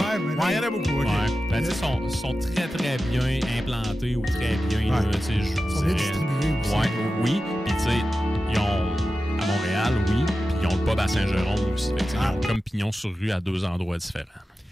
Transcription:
Already playing: vibraphone A#3
0.00 vibraphone C#4 F4 A#4, clean electric guitar C#5, snare
0.42 clean electric guitar C5, closed hi-hat
0.81 vibraphone A#3 C#4
0.85 sub bass A#1, vibraphone F4, clean electric guitar A#4, kick, closed hi-hat
0.90 vibraphone C5
1.08 snare
1.28 closed hi-hat
1.50 kick
1.70 snare, closed hi-hat
1.93 kick
2.13 kick, closed hi-hat
2.56 snare, closed hi-hat
2.79 snare, closed hi-hat
2.99 sub bass A#1, snare, closed hi-hat
3.21 closed hi-hat
3.41 sub bass F1, snare, closed hi-hat
3.84 sub bass F1, closed hi-hat
4.08 sub bass F1
4.24 string section E3 A3 D4 F#4, vibraphone F#3 D4, kick, closed hi-hat
4.28 sub bass D2, vibraphone E4
4.34 vibraphone A4
4.51 snare
4.70 closed hi-hat
5.13 snare, closed hi-hat
5.36 kick
5.56 clean electric guitar D5, kick, closed hi-hat
5.99 clean electric guitar C#5, closed hi-hat
6.42 sub bass A1, closed hi-hat
6.64 sub bass A1, closed hi-hat
6.83 vibraphone F#3 D4 E4, clean electric guitar C#5, snare, closed hi-hat
6.88 vibraphone A4
7.26 closed hi-hat
7.66 vibraphone F#3 D4, closed hi-hat
7.70 sub bass D2, vibraphone E4, clean electric guitar A4, kick
7.76 vibraphone A3
7.93 snare
8.13 closed hi-hat
8.35 kick
8.55 clean electric guitar G#4, snare, closed hi-hat
8.78 kick
8.98 kick, closed hi-hat
9.41 clean electric guitar F#4, open hi-hat
9.85 sub bass D2, snare, closed hi-hat
10.07 closed hi-hat
10.25 vibraphone F#3 D4 E4, clean electric guitar E4, snare, closed hi-hat
10.30 vibraphone A4
10.70 closed hi-hat
11.09 vibraphone A3 D4, string section B3
11.13 sub bass B1, string section D3, vibraphone F#4, kick, closed hi-hat
11.19 vibraphone B4
11.37 snare
11.57 closed hi-hat
11.99 snare, closed hi-hat
12.22 kick
12.42 clean electric guitar G#4, kick, closed hi-hat

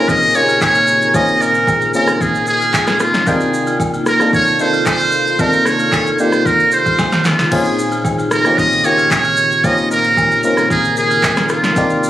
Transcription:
Already playing: fm electric piano A#2 C4 C#4 D#4 F4 G#4, string machine C#3 D#3 A#3 G#4 A#4, muted trumpet A#4, impact
0.08 muted trumpet D#5, kick, high agogo, shaker
0.22 shaker
0.34 fm electric piano A#2 A#3 C#4 D#4 F4 G4, muted trumpet C#5, shaker
0.42 fm electric piano G#4
0.48 high agogo, shaker
0.61 muted trumpet C#5, kick, clap, low woodblock, shaker
0.75 high agogo, shaker
0.87 shaker
1.02 shaker
1.14 fm electric piano A#2 C4 C#4 D#4 F4 G#4, muted trumpet D#5, kick, high agogo, shaker
1.28 shaker
1.42 muted trumpet A#4, shaker
1.54 high agogo, shaker
1.67 kick, low woodblock, shaker
1.81 high agogo, shaker
1.94 fm electric piano A#2 C4 C#4 D#4 F4 G#4, muted trumpet A#4, shaker
2.08 cross-stick, shaker
2.20 muted trumpet G#4, kick, high agogo, shaker
2.35 shaker
2.47 muted trumpet G#4, shaker
2.61 high agogo, shaker
2.73 kick, clap, low woodblock, shaker
2.87 cross-stick, snare, high agogo, shaker
3.00 muted trumpet F4, cross-stick, shaker
3.14 snare, shaker
3.27 fm electric piano C3 A#3 D4 D#4 F4 G5, string machine F4, muted trumpet G#4, kick, high agogo, shaker
3.40 shaker
3.54 shaker
3.67 high agogo, shaker
3.80 kick, low woodblock, shaker
3.94 high agogo, shaker
4.06 muted trumpet A#4, cross-stick, shaker
4.20 fm electric piano C3 A#3 D4 D#4 F4 A4, cross-stick, shaker
4.33 muted trumpet C#5, kick, high agogo, shaker
4.47 shaker
4.59 fm electric piano C3 A#3 D4 D#4 F4 A4, muted trumpet C5, shaker
4.73 high agogo, shaker
4.86 muted trumpet C5, kick, clap, low woodblock, shaker
4.99 high agogo, shaker
5.12 shaker
5.27 shaker
5.39 fm electric piano C3 A#3 D4 D#4 F4 A4, muted trumpet A#4, kick, high agogo, shaker
5.53 shaker
5.65 muted trumpet C#5, cross-stick, shaker
5.79 high agogo, shaker
5.92 kick, clap, low woodblock, shaker
6.06 high agogo, shaker
6.13 muted trumpet C#5
6.19 fm electric piano C3 A#3 D4 D#4 F4 G4, muted trumpet C5, shaker
6.32 cross-stick, shaker
6.45 muted trumpet A#4, kick, high agogo, shaker
6.60 shaker
6.72 muted trumpet C5, shaker
6.86 kick, high agogo, shaker
6.98 kick, snare, low woodblock, shaker
7.12 snare, high agogo, shaker
7.24 muted trumpet F4, snare, shaker
7.39 snare, shaker
7.51 fm electric piano A#2 C4 C#4 D#4 F4 G#4, string machine C#3 G#3, muted trumpet G#4, kick, crash, high agogo
7.65 shaker
7.79 shaker
7.92 high agogo, shaker
8.05 kick, low woodblock, shaker
8.18 high agogo, shaker
8.31 muted trumpet A#4, cross-stick, shaker
8.45 fm electric piano A#2 C4 C#4 D#4 F4 G4, cross-stick, shaker
8.57 muted trumpet D#5, kick, high agogo, shaker
8.72 shaker
8.84 fm electric piano A#2 A#3 C#4 D#4 F4 G4, muted trumpet C#5, shaker
8.98 high agogo, shaker
9.11 muted trumpet C#5, kick, clap, low woodblock, shaker
9.24 high agogo, shaker
9.37 shaker
9.52 shaker
9.64 fm electric piano A#2 C4 C#4 D#4 F4 G4, string machine A#4, muted trumpet D#5, kick, high agogo, shaker
9.78 shaker
9.91 muted trumpet A#4, shaker
10.04 high agogo, shaker
10.17 kick, low woodblock, shaker
10.31 high agogo, shaker
10.43 fm electric piano A#2 C4 C#4 D#4 F4 A#4, muted trumpet A#4, shaker
10.57 cross-stick, shaker
10.70 muted trumpet G#4, kick, high agogo, shaker
10.85 shaker
10.96 muted trumpet G#4, shaker
11.11 high agogo, shaker
11.23 kick, clap, low woodblock, shaker
11.37 cross-stick, snare, high agogo, shaker
11.49 muted trumpet F4, cross-stick, shaker
11.64 snare, shaker
11.76 fm electric piano C3 A#3 D4 D#4 F4 G4, string machine D#3 A#3 F4 D5, kick, high agogo, shaker
11.90 shaker
12.04 shaker

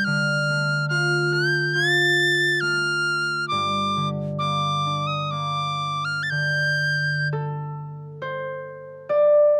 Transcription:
Already playing: harp D#4 G4
0.05 harp D3, tin whistle F6
0.49 harp A3
0.89 harp F4, tin whistle F6
1.32 harp A4, tin whistle G6
1.74 harp F4, tin whistle A6
2.61 harp A3, tin whistle F6
3.48 harp G2, tin whistle D6
3.96 harp D3
4.39 harp A#3, tin whistle D6
4.86 harp D4
5.07 tin whistle D#6
5.31 harp A#3, tin whistle D6
6.05 tin whistle F6
6.23 tin whistle A6
6.30 harp D3, tin whistle G6
7.33 harp A4
8.22 harp C5
9.09 harp D5

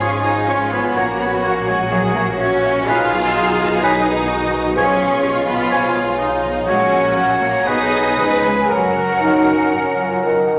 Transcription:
Already playing: double bass section G#1, trombone section F3 C#4, harp G#3 C#4 F4, violin section F4, viola section G#4, french horn section G#4 C#5
0.00 harp G#2, bassoon F3, cello section C#4, oboe C#5, flute section G#5, violin section C#6
0.23 bassoon F3, harp C#4, cello section D#4, oboe C#5, flute section G#5, violin section D#6
0.47 bassoon F3, cello section C#4, viola section F4, harp F4, oboe C#5, flute section G#5, violin section C#6
0.72 bassoon F3, harp G#3, cello section B3, oboe C#5, flute section G#5, violin section B5
0.95 double bass section A#1, harp A#2, bassoon F#3, trombone section F#3, cello section A#3, violin section F#4 A#5, viola section F#4, oboe C#5, flute section F#5
1.19 bassoon F#3, harp A#3, cello section B3, oboe C#5, flute section F#5, violin section B5
1.43 bassoon F#3, cello section A#3, harp F#4, oboe C#5, flute section F#5, violin section A#5
1.67 bassoon F#3, cello section G#3, harp A#3, oboe C#5, flute section F#5, violin section G#5
1.90 harp A#2, trombone section E3, cello section F#3, bassoon F#3, french horn section F#4, viola section G#4, oboe C#5, flute section E5, violin section F#5
2.14 bassoon F#3, cello section A#3, harp A#3, oboe C#5, flute section E5, violin section A#5
2.37 bassoon F#3, cello section C#4, viola section F#4, harp F#4, oboe C#5, flute section E5, violin section C#6
2.62 bassoon F#3, harp A#3, oboe C#5, flute section E5
2.86 double bass section B1, harp B2, trombone section D#3 G#3, bassoon F#3, violin section D#4 F6, cello section F4, viola section G#4, french horn section B4, oboe B4, flute section G#5
3.11 harp F#3
3.35 harp F#4
3.59 harp F#3
3.82 harp B2, bassoon F#3, cello section D#4, oboe B4, flute section G#5, violin section D#6
4.07 harp G#3
4.30 viola section F#4, harp F#4
4.54 harp F#3
4.76 harp B2, trombone section F3, bassoon F3, cello section C#4, violin section F4 C#6, french horn section G#4 C#5, viola section G#4, oboe C#5, flute section G#5
5.01 harp F3
5.24 viola section F4, harp F4
5.48 harp F3, cello section B3, violin section B5
5.72 harp B2, bassoon F3, oboe C#5, flute section G#5
5.96 harp G#3
6.19 viola section D#4, harp F4
6.44 harp F3
6.67 double bass section A#1, harp A#2, bassoon F#3, trombone section F#3 A#3, cello section G#3, viola section C#4, violin section F#4 G#5, french horn section F#4, oboe C#5, flute section F#5
6.92 harp A#3
7.15 bassoon F#3, cello section F#3, harp F#4, oboe C#5, flute section F#5, violin section F#5
7.41 harp A#3, cello section A#3, violin section A#5
7.66 double bass section B1, harp B2, bassoon F#3, viola section B3, trombone section B3, cello section D#4, violin section G#4 D#6, french horn section G#4 B4, oboe B4, flute section G#5
7.92 harp F#4 B4
8.17 double bass section C#2, harp C#3, bassoon F3, trombone section F3 C#4, viola section G#4, violin section B4, oboe B4, flute section G#5
8.43 cello section G#3, harp F4 B4, violin section G#5
8.68 double bass section F#2, harp F#2, bassoon F#3, trombone section F#3, cello section F#3, viola section F#4, french horn section F#4 A#4, violin section A#4 F#5, oboe A#4, flute section F#5
8.95 harp C#3
9.19 french horn section D#4, harp F#4
9.46 harp C#3
9.69 harp F#2, french horn section C#4
9.97 harp F#3, french horn section F4
10.22 bassoon D#3, harp F#4, french horn section A#4
10.51 harp C#3

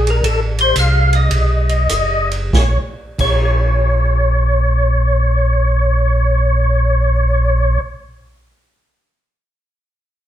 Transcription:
Already playing: tonewheel organ A#1
0.07 tonewheel organ A#4, ride
0.23 tonewheel organ A1 A4, kick, ride
0.58 tonewheel organ C5, ride
0.76 tonewheel organ C2 F5, kick, hi-hat pedal, ride
1.13 tonewheel organ D#5, ride
1.31 tonewheel organ B1, kick, ride
1.69 ride
1.89 tonewheel organ F#1, kick, hi-hat pedal, ride
2.31 ride
2.53 tonewheel organ A#1 C#5, kick, snare
3.19 tonewheel organ A#1 C#5, kick, crash

